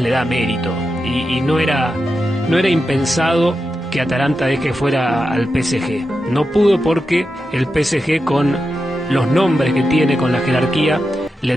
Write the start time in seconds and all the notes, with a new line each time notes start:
Already playing: F2 C4 G#4
0.02 D#5
0.14 F5
0.41 G5
0.67 F5
0.92 E2 C4 G4 C5
1.43 F2 C4
1.94 G#2 C4 F4 C5
2.06 D#5
2.17 F5
2.44 C3 C4 G4 G5
2.57 F5
2.70 E5
2.97 F2 C4 G#4 F5
4.04 F3 C4
4.17 D#4
4.29 F4 C5 G#5
4.55 C4 G4
4.81 F4 C5 G#5
5.07 E3 C4
5.32 A#4 G5
5.58 F3
5.83 C5 G#5
6.09 G#3 C5
6.23 A#4
6.34 G#4 C5 F5
6.60 A#3 G4
6.74 F4
6.86 D#4 C#5 G5
7.12 C4 E4
7.38 C5 G5
7.66 G3
7.91 C5 G5
8.18 F3 C4 G#4 G#5
8.32 D#4
8.44 F4
8.70 G4 C5 F5
8.96 F4
9.22 E3 C4 C5 G5
9.50 A#4
9.74 F3 G#4 G#5
10.25 F3 G#4 C5
10.51 G4
10.76 G3 F4 B4 D5
11.03 D4